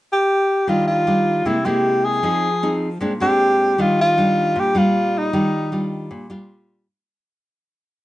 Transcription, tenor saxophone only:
0, 0, Header, 1, 2, 480
1, 0, Start_track
1, 0, Key_signature, -3, "major"
1, 0, Tempo, 387597
1, 841, Time_signature, 4, 2, 24, 8
1, 9965, End_track
2, 0, Start_track
2, 0, Title_t, "Tenor saxophone"
2, 0, Program_c, 0, 66
2, 154, Note_on_c, 0, 67, 86
2, 852, Note_on_c, 0, 65, 76
2, 871, Note_off_c, 0, 67, 0
2, 1075, Note_off_c, 0, 65, 0
2, 1082, Note_on_c, 0, 65, 86
2, 1817, Note_on_c, 0, 64, 80
2, 1836, Note_off_c, 0, 65, 0
2, 2046, Note_on_c, 0, 67, 95
2, 2065, Note_off_c, 0, 64, 0
2, 2537, Note_on_c, 0, 68, 91
2, 2555, Note_off_c, 0, 67, 0
2, 3486, Note_off_c, 0, 68, 0
2, 3984, Note_on_c, 0, 67, 100
2, 4717, Note_on_c, 0, 65, 84
2, 4736, Note_off_c, 0, 67, 0
2, 4937, Note_off_c, 0, 65, 0
2, 4969, Note_on_c, 0, 65, 95
2, 5689, Note_on_c, 0, 67, 91
2, 5708, Note_off_c, 0, 65, 0
2, 5914, Note_on_c, 0, 65, 90
2, 5933, Note_off_c, 0, 67, 0
2, 6416, Note_on_c, 0, 63, 74
2, 6435, Note_off_c, 0, 65, 0
2, 7350, Note_off_c, 0, 63, 0
2, 9965, End_track
0, 0, End_of_file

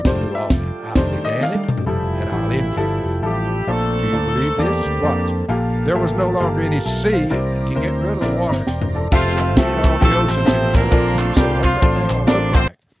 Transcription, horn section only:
0, 0, Header, 1, 2, 480
1, 0, Start_track
1, 0, Key_signature, -1, "major"
1, 0, Tempo, 452489
1, 55, Time_signature, 4, 2, 24, 8
1, 13449, End_track
2, 0, Start_track
2, 0, Title_t, "Horn section"
2, 0, Program_c, 0, 61
2, 1975, Note_on_c, 0, 57, 52
2, 1977, Note_on_c, 0, 55, 55
2, 1980, Note_on_c, 0, 52, 67
2, 1980, Note_on_c, 0, 64, 73
2, 3377, Note_off_c, 0, 57, 0
2, 3378, Note_off_c, 0, 55, 0
2, 3379, Note_off_c, 0, 52, 0
2, 3379, Note_off_c, 0, 64, 0
2, 3431, Note_on_c, 0, 64, 57
2, 3432, Note_on_c, 0, 60, 55
2, 3440, Note_on_c, 0, 55, 70
2, 3440, Note_on_c, 0, 67, 76
2, 3874, Note_off_c, 0, 60, 0
2, 3874, Note_off_c, 0, 64, 0
2, 3911, Note_on_c, 0, 62, 68
2, 3912, Note_off_c, 0, 55, 0
2, 3912, Note_off_c, 0, 67, 0
2, 3913, Note_on_c, 0, 60, 62
2, 3926, Note_on_c, 0, 57, 83
2, 3926, Note_on_c, 0, 69, 90
2, 4828, Note_off_c, 0, 60, 0
2, 4828, Note_off_c, 0, 62, 0
2, 4869, Note_on_c, 0, 60, 57
2, 4870, Note_on_c, 0, 62, 57
2, 4874, Note_on_c, 0, 55, 75
2, 4874, Note_on_c, 0, 67, 81
2, 4877, Note_off_c, 0, 57, 0
2, 4877, Note_off_c, 0, 69, 0
2, 5642, Note_off_c, 0, 55, 0
2, 5642, Note_off_c, 0, 67, 0
2, 5788, Note_off_c, 0, 60, 0
2, 5788, Note_off_c, 0, 62, 0
2, 9668, Note_on_c, 0, 57, 65
2, 9670, Note_on_c, 0, 60, 62
2, 9689, Note_on_c, 0, 53, 85
2, 9689, Note_on_c, 0, 65, 92
2, 10127, Note_off_c, 0, 53, 0
2, 10127, Note_off_c, 0, 65, 0
2, 10141, Note_off_c, 0, 60, 0
2, 10154, Note_on_c, 0, 60, 72
2, 10157, Note_on_c, 0, 64, 65
2, 10168, Note_off_c, 0, 57, 0
2, 10168, Note_on_c, 0, 57, 91
2, 10168, Note_on_c, 0, 69, 99
2, 10630, Note_off_c, 0, 60, 0
2, 10630, Note_off_c, 0, 64, 0
2, 10632, Note_off_c, 0, 57, 0
2, 10632, Note_off_c, 0, 69, 0
2, 10643, Note_on_c, 0, 60, 81
2, 10643, Note_on_c, 0, 64, 81
2, 10644, Note_on_c, 0, 57, 104
2, 10644, Note_on_c, 0, 69, 113
2, 10906, Note_off_c, 0, 57, 0
2, 10906, Note_off_c, 0, 69, 0
2, 10915, Note_off_c, 0, 64, 0
2, 10926, Note_off_c, 0, 60, 0
2, 10926, Note_on_c, 0, 60, 99
2, 10926, Note_on_c, 0, 72, 107
2, 10927, Note_on_c, 0, 64, 73
2, 10927, Note_on_c, 0, 69, 79
2, 11400, Note_off_c, 0, 60, 0
2, 11400, Note_off_c, 0, 72, 0
2, 11404, Note_on_c, 0, 62, 83
2, 11405, Note_on_c, 0, 58, 95
2, 11405, Note_on_c, 0, 70, 104
2, 11407, Note_on_c, 0, 65, 78
2, 11547, Note_off_c, 0, 69, 0
2, 11548, Note_off_c, 0, 64, 0
2, 11871, Note_on_c, 0, 57, 83
2, 11871, Note_on_c, 0, 69, 90
2, 11878, Note_off_c, 0, 58, 0
2, 11878, Note_off_c, 0, 70, 0
2, 12050, Note_on_c, 0, 55, 83
2, 12050, Note_on_c, 0, 67, 91
2, 12062, Note_off_c, 0, 57, 0
2, 12062, Note_off_c, 0, 69, 0
2, 12312, Note_off_c, 0, 62, 0
2, 12314, Note_off_c, 0, 65, 0
2, 12324, Note_off_c, 0, 55, 0
2, 12324, Note_off_c, 0, 67, 0
2, 12342, Note_on_c, 0, 53, 76
2, 12342, Note_on_c, 0, 65, 83
2, 12344, Note_on_c, 0, 57, 58
2, 12345, Note_on_c, 0, 62, 73
2, 12790, Note_off_c, 0, 53, 0
2, 12790, Note_off_c, 0, 65, 0
2, 13021, Note_off_c, 0, 62, 0
2, 13021, Note_on_c, 0, 62, 93
2, 13021, Note_on_c, 0, 74, 101
2, 13259, Note_off_c, 0, 57, 0
2, 13287, Note_off_c, 0, 62, 0
2, 13287, Note_off_c, 0, 74, 0
2, 13311, Note_on_c, 0, 60, 91
2, 13311, Note_on_c, 0, 72, 99
2, 13449, Note_off_c, 0, 60, 0
2, 13449, Note_off_c, 0, 72, 0
2, 13449, End_track
0, 0, End_of_file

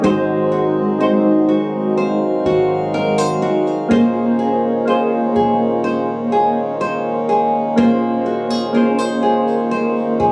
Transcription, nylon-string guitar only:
0, 0, Header, 1, 2, 480
1, 0, Start_track
1, 0, Key_signature, -5, "minor"
1, 0, Tempo, 967742
1, 18, Time_signature, 4, 2, 24, 8
1, 5116, End_track
2, 0, Start_track
2, 0, Title_t, "Nylon-string guitar"
2, 0, Program_c, 0, 24
2, 0, Note_on_c, 0, 61, 61
2, 0, Note_on_c, 0, 67, 73
2, 18, Note_on_c, 0, 56, 82
2, 21, Note_on_c, 0, 72, 73
2, 66, Note_off_c, 0, 61, 0
2, 66, Note_off_c, 0, 67, 0
2, 257, Note_on_c, 0, 66, 64
2, 496, Note_off_c, 0, 72, 0
2, 498, Note_on_c, 0, 72, 67
2, 731, Note_off_c, 0, 66, 0
2, 737, Note_on_c, 0, 66, 62
2, 978, Note_off_c, 0, 72, 0
2, 980, Note_on_c, 0, 72, 71
2, 1214, Note_off_c, 0, 66, 0
2, 1220, Note_on_c, 0, 66, 64
2, 1457, Note_off_c, 0, 72, 0
2, 1459, Note_on_c, 0, 70, 70
2, 1578, Note_off_c, 0, 70, 0
2, 1578, Note_on_c, 0, 72, 57
2, 1691, Note_off_c, 0, 66, 0
2, 1697, Note_on_c, 0, 66, 60
2, 1936, Note_off_c, 0, 72, 0
2, 1937, Note_off_c, 0, 56, 0
2, 1939, Note_on_c, 0, 58, 87
2, 1942, Note_on_c, 0, 72, 71
2, 1986, Note_off_c, 0, 66, 0
2, 2177, Note_on_c, 0, 68, 65
2, 2412, Note_off_c, 0, 72, 0
2, 2418, Note_on_c, 0, 72, 69
2, 2651, Note_off_c, 0, 68, 0
2, 2657, Note_on_c, 0, 68, 61
2, 2891, Note_off_c, 0, 72, 0
2, 2896, Note_on_c, 0, 72, 71
2, 3130, Note_off_c, 0, 68, 0
2, 3136, Note_on_c, 0, 68, 66
2, 3371, Note_off_c, 0, 72, 0
2, 3377, Note_on_c, 0, 72, 73
2, 3610, Note_off_c, 0, 68, 0
2, 3616, Note_on_c, 0, 68, 61
2, 3851, Note_off_c, 0, 58, 0
2, 3854, Note_off_c, 0, 72, 0
2, 3857, Note_on_c, 0, 58, 89
2, 3860, Note_on_c, 0, 72, 75
2, 4094, Note_off_c, 0, 68, 0
2, 4096, Note_on_c, 0, 66, 62
2, 4217, Note_off_c, 0, 66, 0
2, 4217, Note_on_c, 0, 68, 56
2, 4336, Note_off_c, 0, 72, 0
2, 4338, Note_on_c, 0, 70, 70
2, 4456, Note_off_c, 0, 70, 0
2, 4456, Note_on_c, 0, 72, 59
2, 4570, Note_off_c, 0, 68, 0
2, 4576, Note_on_c, 0, 68, 64
2, 4812, Note_off_c, 0, 72, 0
2, 4818, Note_on_c, 0, 72, 74
2, 5052, Note_off_c, 0, 68, 0
2, 5058, Note_on_c, 0, 68, 64
2, 5116, Note_off_c, 0, 58, 0
2, 5116, Note_off_c, 0, 68, 0
2, 5116, Note_off_c, 0, 72, 0
2, 5116, End_track
0, 0, End_of_file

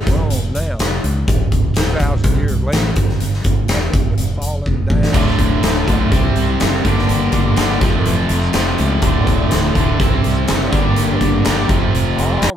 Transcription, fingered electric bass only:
0, 0, Header, 1, 2, 480
1, 0, Start_track
1, 0, Tempo, 484653
1, 1272, Time_signature, 4, 2, 24, 8
1, 12381, End_track
2, 0, Start_track
2, 0, Title_t, "Fingered electric bass"
2, 0, Program_c, 0, 33
2, 75, Note_on_c, 0, 29, 81
2, 256, Note_off_c, 0, 29, 0
2, 310, Note_on_c, 0, 29, 89
2, 493, Note_off_c, 0, 29, 0
2, 559, Note_on_c, 0, 29, 80
2, 739, Note_off_c, 0, 29, 0
2, 784, Note_on_c, 0, 29, 93
2, 970, Note_off_c, 0, 29, 0
2, 1031, Note_on_c, 0, 37, 94
2, 1214, Note_off_c, 0, 37, 0
2, 1275, Note_on_c, 0, 26, 89
2, 1457, Note_off_c, 0, 26, 0
2, 1506, Note_on_c, 0, 26, 92
2, 1691, Note_off_c, 0, 26, 0
2, 1750, Note_on_c, 0, 26, 90
2, 1934, Note_off_c, 0, 26, 0
2, 1987, Note_on_c, 0, 26, 86
2, 2172, Note_off_c, 0, 26, 0
2, 2225, Note_on_c, 0, 36, 78
2, 2411, Note_off_c, 0, 36, 0
2, 2480, Note_on_c, 0, 36, 81
2, 2660, Note_off_c, 0, 36, 0
2, 2705, Note_on_c, 0, 33, 85
2, 2890, Note_off_c, 0, 33, 0
2, 2937, Note_on_c, 0, 31, 97
2, 3126, Note_off_c, 0, 31, 0
2, 3184, Note_on_c, 0, 31, 83
2, 3370, Note_off_c, 0, 31, 0
2, 3424, Note_on_c, 0, 31, 95
2, 3610, Note_off_c, 0, 31, 0
2, 3662, Note_on_c, 0, 28, 89
2, 3849, Note_off_c, 0, 28, 0
2, 3902, Note_on_c, 0, 29, 83
2, 4089, Note_off_c, 0, 29, 0
2, 4139, Note_on_c, 0, 29, 79
2, 4328, Note_off_c, 0, 29, 0
2, 4380, Note_on_c, 0, 29, 77
2, 4568, Note_off_c, 0, 29, 0
2, 4621, Note_on_c, 0, 29, 88
2, 4808, Note_off_c, 0, 29, 0
2, 4856, Note_on_c, 0, 33, 91
2, 5045, Note_off_c, 0, 33, 0
2, 5096, Note_on_c, 0, 26, 83
2, 5285, Note_off_c, 0, 26, 0
2, 5337, Note_on_c, 0, 26, 94
2, 5526, Note_off_c, 0, 26, 0
2, 5585, Note_on_c, 0, 26, 93
2, 5771, Note_off_c, 0, 26, 0
2, 5825, Note_on_c, 0, 35, 90
2, 6011, Note_off_c, 0, 35, 0
2, 6061, Note_on_c, 0, 36, 84
2, 6248, Note_off_c, 0, 36, 0
2, 6304, Note_on_c, 0, 36, 84
2, 6490, Note_off_c, 0, 36, 0
2, 6564, Note_on_c, 0, 30, 91
2, 6742, Note_off_c, 0, 30, 0
2, 6784, Note_on_c, 0, 31, 90
2, 6970, Note_off_c, 0, 31, 0
2, 7026, Note_on_c, 0, 31, 92
2, 7211, Note_off_c, 0, 31, 0
2, 7262, Note_on_c, 0, 31, 89
2, 7448, Note_off_c, 0, 31, 0
2, 7506, Note_on_c, 0, 31, 92
2, 7741, Note_off_c, 0, 31, 0
2, 7741, Note_on_c, 0, 29, 87
2, 7928, Note_off_c, 0, 29, 0
2, 7989, Note_on_c, 0, 29, 81
2, 8173, Note_off_c, 0, 29, 0
2, 8220, Note_on_c, 0, 29, 89
2, 8407, Note_off_c, 0, 29, 0
2, 8464, Note_on_c, 0, 29, 92
2, 8650, Note_off_c, 0, 29, 0
2, 8710, Note_on_c, 0, 37, 92
2, 8893, Note_off_c, 0, 37, 0
2, 8935, Note_on_c, 0, 26, 95
2, 9124, Note_off_c, 0, 26, 0
2, 9182, Note_on_c, 0, 26, 86
2, 9368, Note_off_c, 0, 26, 0
2, 9449, Note_on_c, 0, 26, 99
2, 9624, Note_off_c, 0, 26, 0
2, 9663, Note_on_c, 0, 26, 86
2, 9848, Note_off_c, 0, 26, 0
2, 9906, Note_on_c, 0, 36, 89
2, 10090, Note_off_c, 0, 36, 0
2, 10167, Note_on_c, 0, 36, 79
2, 10343, Note_off_c, 0, 36, 0
2, 10406, Note_on_c, 0, 30, 87
2, 10582, Note_off_c, 0, 30, 0
2, 10628, Note_on_c, 0, 31, 92
2, 10811, Note_off_c, 0, 31, 0
2, 10876, Note_on_c, 0, 31, 80
2, 11056, Note_off_c, 0, 31, 0
2, 11104, Note_on_c, 0, 31, 92
2, 11288, Note_off_c, 0, 31, 0
2, 11358, Note_on_c, 0, 31, 87
2, 11537, Note_off_c, 0, 31, 0
2, 11583, Note_on_c, 0, 29, 83
2, 11768, Note_off_c, 0, 29, 0
2, 11831, Note_on_c, 0, 29, 90
2, 12012, Note_off_c, 0, 29, 0
2, 12072, Note_on_c, 0, 29, 77
2, 12253, Note_off_c, 0, 29, 0
2, 12301, Note_on_c, 0, 29, 90
2, 12381, Note_off_c, 0, 29, 0
2, 12381, End_track
0, 0, End_of_file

